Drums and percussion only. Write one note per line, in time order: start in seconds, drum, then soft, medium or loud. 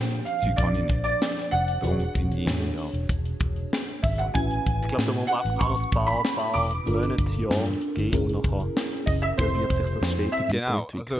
0.11 closed hi-hat medium
0.26 closed hi-hat medium
0.43 closed hi-hat soft
0.58 kick medium
0.58 closed hi-hat medium
0.75 closed hi-hat soft
0.89 kick medium
0.89 closed hi-hat medium
1.05 closed hi-hat soft
1.22 snare loud
1.37 snare soft
1.37 closed hi-hat medium
1.52 closed hi-hat medium
1.68 closed hi-hat medium
1.84 closed hi-hat medium
2.00 closed hi-hat soft
2.15 kick medium
2.15 closed hi-hat medium
2.32 closed hi-hat soft
2.47 snare loud
2.62 closed hi-hat soft
2.78 open hi-hat medium
2.94 closed hi-hat medium
3.09 kick medium
3.09 closed hi-hat medium
3.25 closed hi-hat soft
3.40 kick medium
3.40 closed hi-hat medium
3.56 closed hi-hat soft
3.73 snare medium
3.88 closed hi-hat medium
4.04 kick medium
4.04 open hi-hat medium
4.19 closed hi-hat medium
4.35 kick loud
4.35 closed hi-hat medium
4.51 closed hi-hat soft
4.67 kick medium
4.67 closed hi-hat medium
4.83 closed hi-hat soft
4.99 snare loud
5.13 closed hi-hat medium
5.29 closed hi-hat medium
5.46 closed hi-hat soft
5.61 kick medium
5.61 closed hi-hat medium
5.77 closed hi-hat soft
5.92 kick medium
5.92 closed hi-hat medium
6.08 closed hi-hat soft
6.25 snare loud
6.40 closed hi-hat medium
6.55 open hi-hat medium
6.71 closed hi-hat medium
6.87 closed hi-hat medium
7.03 closed hi-hat soft
7.18 kick medium
7.18 closed hi-hat medium
7.35 closed hi-hat soft
7.51 snare loud
7.66 closed hi-hat medium
7.81 closed hi-hat medium
7.98 closed hi-hat soft
8.13 kick medium
8.13 closed hi-hat loud
8.29 closed hi-hat soft
8.44 kick medium
8.44 closed hi-hat medium
8.60 closed hi-hat soft
8.77 snare loud
8.92 closed hi-hat medium
9.07 kick medium
9.07 open hi-hat medium
9.23 closed hi-hat medium
9.39 kick loud
9.39 closed hi-hat medium
9.55 closed hi-hat soft
9.70 kick medium
9.70 closed hi-hat medium
9.87 closed hi-hat soft
10.03 snare loud
10.17 closed hi-hat soft
10.33 closed hi-hat medium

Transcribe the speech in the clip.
das Zeug habe ich nicht. Darum finde ich, Mhm. ja, voilà. Ich glaube, da muss man einfach auch noch ein paar, paar Monate, Jahr Mhm. geben und nachher äh, wird sich das stetig Genau, weiterentwickeln.